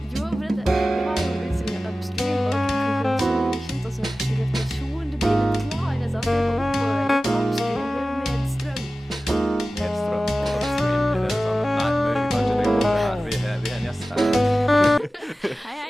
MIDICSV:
0, 0, Header, 1, 6, 480
1, 0, Start_track
1, 0, Key_signature, -5, "major"
1, 0, Tempo, 506329
1, 627, Time_signature, 4, 2, 24, 8
1, 14199, End_track
2, 0, Start_track
2, 0, Title_t, "Grand piano"
2, 0, Program_c, 0, 0
2, 621, Note_on_c, 0, 56, 60
2, 627, Note_on_c, 0, 61, 56
2, 634, Note_on_c, 0, 65, 57
2, 640, Note_on_c, 0, 66, 65
2, 1968, Note_off_c, 0, 56, 0
2, 1971, Note_off_c, 0, 61, 0
2, 1974, Note_off_c, 0, 65, 0
2, 1977, Note_off_c, 0, 66, 0
2, 3021, Note_on_c, 0, 59, 60
2, 3032, Note_on_c, 0, 60, 53
2, 3038, Note_on_c, 0, 64, 52
2, 3039, Note_on_c, 0, 66, 69
2, 3311, Note_off_c, 0, 59, 0
2, 3317, Note_off_c, 0, 60, 0
2, 3319, Note_off_c, 0, 64, 0
2, 3320, Note_off_c, 0, 66, 0
2, 4946, Note_on_c, 0, 56, 60
2, 4951, Note_on_c, 0, 58, 55
2, 4952, Note_on_c, 0, 63, 57
2, 4960, Note_on_c, 0, 65, 67
2, 5233, Note_off_c, 0, 56, 0
2, 5236, Note_off_c, 0, 58, 0
2, 5236, Note_off_c, 0, 63, 0
2, 5240, Note_off_c, 0, 65, 0
2, 6868, Note_on_c, 0, 56, 61
2, 6869, Note_on_c, 0, 58, 55
2, 6878, Note_on_c, 0, 63, 55
2, 6883, Note_on_c, 0, 65, 68
2, 7154, Note_off_c, 0, 56, 0
2, 7155, Note_off_c, 0, 58, 0
2, 7159, Note_off_c, 0, 63, 0
2, 7162, Note_off_c, 0, 65, 0
2, 8798, Note_on_c, 0, 56, 57
2, 8801, Note_on_c, 0, 58, 57
2, 8809, Note_on_c, 0, 63, 52
2, 8809, Note_on_c, 0, 65, 63
2, 9079, Note_off_c, 0, 56, 0
2, 9080, Note_off_c, 0, 58, 0
2, 9084, Note_off_c, 0, 63, 0
2, 9084, Note_off_c, 0, 65, 0
2, 11978, Note_on_c, 0, 56, 59
2, 11986, Note_on_c, 0, 59, 55
2, 11993, Note_on_c, 0, 61, 55
2, 11996, Note_on_c, 0, 64, 66
2, 12126, Note_off_c, 0, 56, 0
2, 12130, Note_off_c, 0, 59, 0
2, 12133, Note_off_c, 0, 61, 0
2, 12135, Note_off_c, 0, 64, 0
2, 13423, Note_on_c, 0, 56, 69
2, 13430, Note_on_c, 0, 59, 62
2, 13437, Note_on_c, 0, 61, 62
2, 13446, Note_on_c, 0, 64, 77
2, 13568, Note_off_c, 0, 56, 0
2, 13571, Note_off_c, 0, 59, 0
2, 13575, Note_off_c, 0, 61, 0
2, 13580, Note_off_c, 0, 64, 0
2, 14199, End_track
3, 0, Start_track
3, 0, Title_t, "Tenor saxophone"
3, 0, Program_c, 1, 66
3, 2074, Note_on_c, 1, 59, 79
3, 2396, Note_on_c, 1, 61, 94
3, 2410, Note_off_c, 1, 59, 0
3, 2871, Note_off_c, 1, 61, 0
3, 2881, Note_on_c, 1, 60, 82
3, 3024, Note_off_c, 1, 60, 0
3, 5932, Note_on_c, 1, 58, 81
3, 6242, Note_on_c, 1, 61, 87
3, 6257, Note_off_c, 1, 58, 0
3, 6714, Note_off_c, 1, 61, 0
3, 6720, Note_on_c, 1, 61, 88
3, 6812, Note_off_c, 1, 61, 0
3, 7197, Note_on_c, 1, 58, 76
3, 7361, Note_on_c, 1, 61, 73
3, 7376, Note_off_c, 1, 58, 0
3, 8152, Note_off_c, 1, 61, 0
3, 9289, Note_on_c, 1, 56, 73
3, 10080, Note_on_c, 1, 61, 79
3, 10095, Note_off_c, 1, 56, 0
3, 10237, Note_on_c, 1, 62, 88
3, 10251, Note_off_c, 1, 61, 0
3, 10565, Note_on_c, 1, 54, 66
3, 10579, Note_off_c, 1, 62, 0
3, 10720, Note_on_c, 1, 57, 71
3, 10734, Note_off_c, 1, 54, 0
3, 11035, Note_on_c, 1, 61, 88
3, 11049, Note_off_c, 1, 57, 0
3, 11219, Note_on_c, 1, 62, 85
3, 11233, Note_off_c, 1, 61, 0
3, 11511, Note_off_c, 1, 62, 0
3, 11516, Note_on_c, 1, 61, 79
3, 11679, Note_on_c, 1, 59, 80
3, 11693, Note_off_c, 1, 61, 0
3, 11989, Note_on_c, 1, 58, 77
3, 12003, Note_off_c, 1, 59, 0
3, 12147, Note_off_c, 1, 58, 0
3, 12170, Note_on_c, 1, 56, 83
3, 12605, Note_off_c, 1, 56, 0
3, 13594, Note_on_c, 1, 59, 85
3, 13886, Note_off_c, 1, 59, 0
3, 13916, Note_on_c, 1, 62, 108
3, 14199, Note_off_c, 1, 62, 0
3, 14199, End_track
4, 0, Start_track
4, 0, Title_t, "Upright bass"
4, 0, Program_c, 2, 32
4, 0, Note_on_c, 2, 37, 78
4, 128, Note_off_c, 2, 37, 0
4, 138, Note_on_c, 2, 38, 79
4, 608, Note_off_c, 2, 38, 0
4, 625, Note_on_c, 2, 39, 78
4, 1091, Note_off_c, 2, 39, 0
4, 1106, Note_on_c, 2, 41, 83
4, 1572, Note_off_c, 2, 41, 0
4, 1583, Note_on_c, 2, 42, 81
4, 2050, Note_off_c, 2, 42, 0
4, 2064, Note_on_c, 2, 43, 83
4, 2531, Note_off_c, 2, 43, 0
4, 2546, Note_on_c, 2, 44, 78
4, 3012, Note_off_c, 2, 44, 0
4, 3024, Note_on_c, 2, 40, 78
4, 3491, Note_off_c, 2, 40, 0
4, 3503, Note_on_c, 2, 35, 76
4, 3970, Note_off_c, 2, 35, 0
4, 3983, Note_on_c, 2, 36, 86
4, 4450, Note_off_c, 2, 36, 0
4, 4465, Note_on_c, 2, 37, 81
4, 4931, Note_off_c, 2, 37, 0
4, 4944, Note_on_c, 2, 32, 83
4, 5411, Note_off_c, 2, 32, 0
4, 5421, Note_on_c, 2, 29, 84
4, 5889, Note_off_c, 2, 29, 0
4, 5905, Note_on_c, 2, 30, 86
4, 6371, Note_off_c, 2, 30, 0
4, 6387, Note_on_c, 2, 32, 77
4, 6683, Note_off_c, 2, 32, 0
4, 6864, Note_on_c, 2, 34, 81
4, 7331, Note_off_c, 2, 34, 0
4, 7345, Note_on_c, 2, 39, 76
4, 7811, Note_off_c, 2, 39, 0
4, 7827, Note_on_c, 2, 36, 82
4, 8292, Note_off_c, 2, 36, 0
4, 8308, Note_on_c, 2, 37, 80
4, 8772, Note_off_c, 2, 37, 0
4, 8787, Note_on_c, 2, 39, 82
4, 9252, Note_off_c, 2, 39, 0
4, 9265, Note_on_c, 2, 41, 79
4, 9730, Note_off_c, 2, 41, 0
4, 9743, Note_on_c, 2, 37, 84
4, 10209, Note_off_c, 2, 37, 0
4, 10223, Note_on_c, 2, 35, 81
4, 10689, Note_off_c, 2, 35, 0
4, 10702, Note_on_c, 2, 33, 85
4, 11169, Note_off_c, 2, 33, 0
4, 11181, Note_on_c, 2, 28, 81
4, 11648, Note_off_c, 2, 28, 0
4, 11663, Note_on_c, 2, 32, 87
4, 12129, Note_off_c, 2, 32, 0
4, 12144, Note_on_c, 2, 33, 82
4, 12610, Note_off_c, 2, 33, 0
4, 12622, Note_on_c, 2, 35, 86
4, 13089, Note_off_c, 2, 35, 0
4, 13104, Note_on_c, 2, 30, 85
4, 13570, Note_off_c, 2, 30, 0
4, 13587, Note_on_c, 2, 32, 89
4, 14051, Note_off_c, 2, 32, 0
4, 14066, Note_on_c, 2, 34, 79
4, 14199, Note_off_c, 2, 34, 0
4, 14199, End_track
5, 0, Start_track
5, 0, Title_t, "Muted upright bass strokes"
5, 6712, Note_on_c, 9, 29, 35
5, 6807, Note_off_c, 9, 29, 0
5, 14199, End_track
6, 0, Start_track
6, 0, Title_t, "Drums"
6, 142, Note_on_c, 9, 44, 50
6, 145, Note_on_c, 9, 48, 42
6, 237, Note_off_c, 9, 44, 0
6, 240, Note_off_c, 9, 48, 0
6, 307, Note_on_c, 9, 48, 55
6, 402, Note_off_c, 9, 48, 0
6, 470, Note_on_c, 9, 48, 67
6, 565, Note_off_c, 9, 48, 0
6, 626, Note_on_c, 9, 36, 64
6, 628, Note_on_c, 9, 49, 64
6, 721, Note_off_c, 9, 36, 0
6, 723, Note_off_c, 9, 49, 0
6, 1104, Note_on_c, 9, 44, 53
6, 1104, Note_on_c, 9, 51, 57
6, 1107, Note_on_c, 9, 36, 17
6, 1107, Note_on_c, 9, 38, 37
6, 1199, Note_off_c, 9, 44, 0
6, 1199, Note_off_c, 9, 51, 0
6, 1201, Note_off_c, 9, 36, 0
6, 1201, Note_off_c, 9, 38, 0
6, 1426, Note_on_c, 9, 36, 54
6, 1520, Note_off_c, 9, 36, 0
6, 1587, Note_on_c, 9, 36, 23
6, 1587, Note_on_c, 9, 51, 53
6, 1681, Note_off_c, 9, 36, 0
6, 1682, Note_off_c, 9, 51, 0
6, 2066, Note_on_c, 9, 36, 25
6, 2068, Note_on_c, 9, 44, 59
6, 2068, Note_on_c, 9, 51, 65
6, 2160, Note_off_c, 9, 36, 0
6, 2162, Note_off_c, 9, 44, 0
6, 2162, Note_off_c, 9, 51, 0
6, 2385, Note_on_c, 9, 51, 42
6, 2480, Note_off_c, 9, 51, 0
6, 2546, Note_on_c, 9, 36, 24
6, 2548, Note_on_c, 9, 51, 58
6, 2641, Note_off_c, 9, 36, 0
6, 2643, Note_off_c, 9, 51, 0
6, 3025, Note_on_c, 9, 36, 18
6, 3025, Note_on_c, 9, 44, 47
6, 3025, Note_on_c, 9, 51, 59
6, 3120, Note_off_c, 9, 36, 0
6, 3120, Note_off_c, 9, 44, 0
6, 3120, Note_off_c, 9, 51, 0
6, 3345, Note_on_c, 9, 51, 49
6, 3440, Note_off_c, 9, 51, 0
6, 3498, Note_on_c, 9, 51, 54
6, 3503, Note_on_c, 9, 36, 23
6, 3593, Note_off_c, 9, 51, 0
6, 3598, Note_off_c, 9, 36, 0
6, 3820, Note_on_c, 9, 38, 52
6, 3915, Note_off_c, 9, 38, 0
6, 3978, Note_on_c, 9, 44, 61
6, 3978, Note_on_c, 9, 51, 61
6, 3982, Note_on_c, 9, 36, 17
6, 4073, Note_off_c, 9, 44, 0
6, 4073, Note_off_c, 9, 51, 0
6, 4077, Note_off_c, 9, 36, 0
6, 4302, Note_on_c, 9, 38, 52
6, 4397, Note_off_c, 9, 38, 0
6, 4462, Note_on_c, 9, 51, 56
6, 4464, Note_on_c, 9, 36, 19
6, 4557, Note_off_c, 9, 51, 0
6, 4558, Note_off_c, 9, 36, 0
6, 4939, Note_on_c, 9, 44, 47
6, 4939, Note_on_c, 9, 51, 63
6, 4943, Note_on_c, 9, 36, 24
6, 5033, Note_off_c, 9, 44, 0
6, 5033, Note_off_c, 9, 51, 0
6, 5038, Note_off_c, 9, 36, 0
6, 5255, Note_on_c, 9, 51, 44
6, 5350, Note_off_c, 9, 51, 0
6, 5415, Note_on_c, 9, 51, 52
6, 5423, Note_on_c, 9, 36, 24
6, 5510, Note_off_c, 9, 51, 0
6, 5518, Note_off_c, 9, 36, 0
6, 5902, Note_on_c, 9, 44, 62
6, 5902, Note_on_c, 9, 51, 66
6, 5905, Note_on_c, 9, 36, 25
6, 5996, Note_off_c, 9, 44, 0
6, 5996, Note_off_c, 9, 51, 0
6, 6000, Note_off_c, 9, 36, 0
6, 6387, Note_on_c, 9, 36, 22
6, 6387, Note_on_c, 9, 51, 55
6, 6482, Note_off_c, 9, 36, 0
6, 6482, Note_off_c, 9, 51, 0
6, 6865, Note_on_c, 9, 44, 48
6, 6865, Note_on_c, 9, 51, 66
6, 6869, Note_on_c, 9, 36, 23
6, 6959, Note_off_c, 9, 44, 0
6, 6959, Note_off_c, 9, 51, 0
6, 6963, Note_off_c, 9, 36, 0
6, 7183, Note_on_c, 9, 51, 68
6, 7278, Note_off_c, 9, 51, 0
6, 7350, Note_on_c, 9, 36, 19
6, 7444, Note_off_c, 9, 36, 0
6, 7827, Note_on_c, 9, 44, 57
6, 7827, Note_on_c, 9, 51, 58
6, 7829, Note_on_c, 9, 36, 22
6, 7921, Note_off_c, 9, 44, 0
6, 7921, Note_off_c, 9, 51, 0
6, 7923, Note_off_c, 9, 36, 0
6, 8148, Note_on_c, 9, 51, 42
6, 8242, Note_off_c, 9, 51, 0
6, 8308, Note_on_c, 9, 51, 55
6, 8309, Note_on_c, 9, 36, 20
6, 8402, Note_off_c, 9, 51, 0
6, 8404, Note_off_c, 9, 36, 0
6, 8627, Note_on_c, 9, 38, 44
6, 8722, Note_off_c, 9, 38, 0
6, 8783, Note_on_c, 9, 44, 61
6, 8783, Note_on_c, 9, 51, 59
6, 8787, Note_on_c, 9, 36, 23
6, 8878, Note_off_c, 9, 44, 0
6, 8878, Note_off_c, 9, 51, 0
6, 8882, Note_off_c, 9, 36, 0
6, 9098, Note_on_c, 9, 51, 47
6, 9193, Note_off_c, 9, 51, 0
6, 9261, Note_on_c, 9, 51, 57
6, 9267, Note_on_c, 9, 36, 17
6, 9356, Note_off_c, 9, 51, 0
6, 9362, Note_off_c, 9, 36, 0
6, 9740, Note_on_c, 9, 44, 52
6, 9740, Note_on_c, 9, 51, 60
6, 9746, Note_on_c, 9, 36, 18
6, 9835, Note_off_c, 9, 44, 0
6, 9835, Note_off_c, 9, 51, 0
6, 9840, Note_off_c, 9, 36, 0
6, 9902, Note_on_c, 9, 38, 29
6, 9997, Note_off_c, 9, 38, 0
6, 10059, Note_on_c, 9, 51, 40
6, 10062, Note_on_c, 9, 38, 39
6, 10154, Note_off_c, 9, 51, 0
6, 10157, Note_off_c, 9, 38, 0
6, 10219, Note_on_c, 9, 51, 58
6, 10225, Note_on_c, 9, 36, 21
6, 10313, Note_off_c, 9, 51, 0
6, 10320, Note_off_c, 9, 36, 0
6, 10706, Note_on_c, 9, 36, 17
6, 10708, Note_on_c, 9, 44, 57
6, 10708, Note_on_c, 9, 51, 60
6, 10801, Note_off_c, 9, 36, 0
6, 10803, Note_off_c, 9, 44, 0
6, 10803, Note_off_c, 9, 51, 0
6, 11184, Note_on_c, 9, 51, 55
6, 11185, Note_on_c, 9, 36, 21
6, 11279, Note_off_c, 9, 51, 0
6, 11280, Note_off_c, 9, 36, 0
6, 11667, Note_on_c, 9, 36, 24
6, 11667, Note_on_c, 9, 44, 52
6, 11667, Note_on_c, 9, 51, 64
6, 11761, Note_off_c, 9, 36, 0
6, 11762, Note_off_c, 9, 44, 0
6, 11762, Note_off_c, 9, 51, 0
6, 11985, Note_on_c, 9, 51, 39
6, 12080, Note_off_c, 9, 51, 0
6, 12144, Note_on_c, 9, 51, 54
6, 12146, Note_on_c, 9, 36, 20
6, 12239, Note_off_c, 9, 51, 0
6, 12241, Note_off_c, 9, 36, 0
6, 12622, Note_on_c, 9, 44, 53
6, 12622, Note_on_c, 9, 51, 67
6, 12626, Note_on_c, 9, 36, 25
6, 12717, Note_off_c, 9, 44, 0
6, 12717, Note_off_c, 9, 51, 0
6, 12720, Note_off_c, 9, 36, 0
6, 12942, Note_on_c, 9, 51, 69
6, 13037, Note_off_c, 9, 51, 0
6, 13106, Note_on_c, 9, 36, 17
6, 13200, Note_off_c, 9, 36, 0
6, 13272, Note_on_c, 9, 38, 29
6, 13367, Note_off_c, 9, 38, 0
6, 13428, Note_on_c, 9, 38, 43
6, 13522, Note_off_c, 9, 38, 0
6, 13585, Note_on_c, 9, 36, 25
6, 13586, Note_on_c, 9, 44, 52
6, 13586, Note_on_c, 9, 51, 65
6, 13680, Note_off_c, 9, 36, 0
6, 13680, Note_off_c, 9, 44, 0
6, 13680, Note_off_c, 9, 51, 0
6, 14065, Note_on_c, 9, 36, 19
6, 14066, Note_on_c, 9, 51, 59
6, 14069, Note_on_c, 9, 38, 37
6, 14160, Note_off_c, 9, 36, 0
6, 14160, Note_off_c, 9, 51, 0
6, 14163, Note_off_c, 9, 38, 0
6, 14199, End_track
0, 0, End_of_file